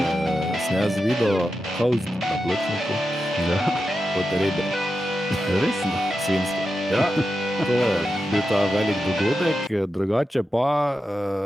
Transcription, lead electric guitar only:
0, 0, Header, 1, 2, 480
1, 0, Start_track
1, 0, Tempo, 556070
1, 1438, Time_signature, 4, 2, 24, 8
1, 8348, End_track
2, 0, Start_track
2, 0, Title_t, "Lead electric guitar"
2, 0, Program_c, 0, 29
2, 0, Note_on_c, 0, 79, 108
2, 229, Note_off_c, 0, 79, 0
2, 232, Note_on_c, 0, 78, 95
2, 465, Note_on_c, 0, 76, 92
2, 482, Note_off_c, 0, 78, 0
2, 704, Note_off_c, 0, 76, 0
2, 708, Note_on_c, 0, 74, 90
2, 1159, Note_off_c, 0, 74, 0
2, 1925, Note_on_c, 0, 78, 104
2, 2168, Note_on_c, 0, 76, 98
2, 2169, Note_off_c, 0, 78, 0
2, 2410, Note_off_c, 0, 76, 0
2, 2414, Note_on_c, 0, 74, 84
2, 3091, Note_off_c, 0, 74, 0
2, 3111, Note_on_c, 0, 78, 89
2, 3347, Note_on_c, 0, 76, 100
2, 3361, Note_off_c, 0, 78, 0
2, 3798, Note_off_c, 0, 76, 0
2, 3832, Note_on_c, 0, 74, 95
2, 4082, Note_off_c, 0, 74, 0
2, 4087, Note_on_c, 0, 71, 85
2, 5028, Note_on_c, 0, 78, 101
2, 5071, Note_off_c, 0, 71, 0
2, 5270, Note_on_c, 0, 76, 103
2, 5280, Note_off_c, 0, 78, 0
2, 5719, Note_off_c, 0, 76, 0
2, 5754, Note_on_c, 0, 74, 89
2, 5979, Note_on_c, 0, 71, 90
2, 6003, Note_off_c, 0, 74, 0
2, 6950, Note_on_c, 0, 78, 106
2, 6977, Note_off_c, 0, 71, 0
2, 7016, Note_off_c, 0, 78, 0
2, 7196, Note_on_c, 0, 76, 109
2, 7682, Note_off_c, 0, 76, 0
2, 7686, Note_on_c, 0, 74, 104
2, 7921, Note_on_c, 0, 72, 104
2, 7928, Note_off_c, 0, 74, 0
2, 8348, Note_off_c, 0, 72, 0
2, 8348, End_track
0, 0, End_of_file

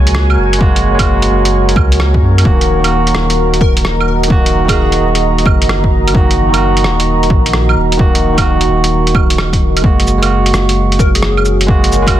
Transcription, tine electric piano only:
0, 0, Header, 1, 2, 480
1, 0, Start_track
1, 0, Key_signature, -6, "minor"
1, 0, Tempo, 461538
1, 634, Time_signature, 4, 2, 24, 8
1, 12685, End_track
2, 0, Start_track
2, 0, Title_t, "Tine electric piano"
2, 0, Program_c, 0, 4
2, 0, Control_c, 0, 64, 127
2, 0, Note_on_c, 0, 56, 73
2, 0, Note_on_c, 0, 58, 69
2, 0, Note_on_c, 0, 66, 81
2, 594, Note_off_c, 0, 56, 0
2, 607, Note_on_c, 0, 56, 91
2, 616, Note_off_c, 0, 58, 0
2, 628, Note_on_c, 0, 58, 86
2, 637, Note_off_c, 0, 66, 0
2, 648, Note_on_c, 0, 66, 105
2, 976, Note_off_c, 0, 56, 0
2, 988, Note_on_c, 0, 56, 79
2, 992, Note_off_c, 0, 58, 0
2, 1002, Note_off_c, 0, 66, 0
2, 1029, Note_on_c, 0, 58, 72
2, 1072, Note_on_c, 0, 66, 84
2, 2513, Note_off_c, 0, 56, 0
2, 2528, Note_on_c, 0, 51, 94
2, 2533, Note_off_c, 0, 58, 0
2, 2548, Note_on_c, 0, 58, 85
2, 2554, Note_off_c, 0, 66, 0
2, 2567, Note_on_c, 0, 66, 100
2, 2570, Control_c, 0, 64, 0
2, 2770, Control_c, 0, 64, 127
2, 2898, Note_off_c, 0, 51, 0
2, 2910, Note_on_c, 0, 51, 69
2, 2912, Note_off_c, 0, 58, 0
2, 2922, Note_off_c, 0, 66, 0
2, 2952, Note_on_c, 0, 58, 67
2, 2992, Note_on_c, 0, 66, 78
2, 4434, Note_off_c, 0, 51, 0
2, 4449, Note_on_c, 0, 51, 92
2, 4455, Note_off_c, 0, 58, 0
2, 4471, Note_on_c, 0, 58, 91
2, 4474, Note_off_c, 0, 66, 0
2, 4493, Note_on_c, 0, 66, 110
2, 4821, Note_off_c, 0, 51, 0
2, 4833, Note_on_c, 0, 51, 81
2, 4834, Note_off_c, 0, 58, 0
2, 4845, Note_off_c, 0, 66, 0
2, 4877, Note_on_c, 0, 58, 72
2, 4917, Note_on_c, 0, 66, 91
2, 6355, Note_off_c, 0, 51, 0
2, 6375, Note_on_c, 0, 51, 93
2, 6377, Note_off_c, 0, 58, 0
2, 6396, Note_on_c, 0, 58, 84
2, 6397, Note_off_c, 0, 66, 0
2, 6416, Note_on_c, 0, 66, 97
2, 6741, Note_off_c, 0, 51, 0
2, 6754, Note_on_c, 0, 51, 76
2, 6756, Note_off_c, 0, 58, 0
2, 6766, Note_off_c, 0, 66, 0
2, 6795, Note_on_c, 0, 58, 68
2, 6837, Note_on_c, 0, 66, 81
2, 8275, Note_off_c, 0, 51, 0
2, 8289, Note_on_c, 0, 51, 93
2, 8296, Note_off_c, 0, 58, 0
2, 8311, Note_on_c, 0, 58, 86
2, 8317, Note_off_c, 0, 66, 0
2, 8330, Note_on_c, 0, 66, 103
2, 8659, Note_off_c, 0, 51, 0
2, 8671, Note_on_c, 0, 51, 78
2, 8674, Note_off_c, 0, 58, 0
2, 8683, Note_off_c, 0, 66, 0
2, 8712, Note_on_c, 0, 58, 70
2, 8754, Note_on_c, 0, 66, 85
2, 10194, Note_off_c, 0, 51, 0
2, 10212, Note_on_c, 0, 56, 89
2, 10214, Note_off_c, 0, 58, 0
2, 10231, Note_on_c, 0, 58, 80
2, 10236, Note_off_c, 0, 66, 0
2, 10247, Control_c, 0, 64, 0
2, 10255, Note_on_c, 0, 66, 96
2, 10424, Control_c, 0, 64, 127
2, 10576, Note_off_c, 0, 56, 0
2, 10588, Note_on_c, 0, 56, 74
2, 10594, Note_off_c, 0, 58, 0
2, 10606, Note_off_c, 0, 66, 0
2, 10630, Note_on_c, 0, 58, 68
2, 10671, Note_on_c, 0, 66, 79
2, 12113, Note_off_c, 0, 56, 0
2, 12133, Note_off_c, 0, 58, 0
2, 12135, Note_on_c, 0, 56, 94
2, 12150, Note_on_c, 0, 58, 90
2, 12154, Note_off_c, 0, 66, 0
2, 12173, Note_on_c, 0, 66, 109
2, 12492, Note_off_c, 0, 56, 0
2, 12504, Note_on_c, 0, 56, 81
2, 12513, Note_off_c, 0, 58, 0
2, 12525, Note_off_c, 0, 66, 0
2, 12547, Note_on_c, 0, 58, 72
2, 12589, Note_on_c, 0, 66, 93
2, 12685, Note_off_c, 0, 56, 0
2, 12685, Note_off_c, 0, 58, 0
2, 12685, Note_off_c, 0, 66, 0
2, 12685, End_track
0, 0, End_of_file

